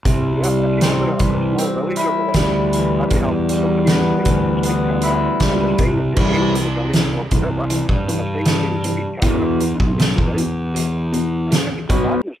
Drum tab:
CC |----------------|----------------|x---------------|----------------|
HH |x-x-x-x-x-x-x-x-|x-x-x-x-x-x-x-x-|--x-x-x-x-x-x-x-|x-x-x-x-x-x-x-x-|
SD |----o-------o---|----o-------o---|----o-------o---|----o-------o---|
BD |o-----o-----o---|o-----o-----o-o-|o-----o--o------|o--o-o--------o-|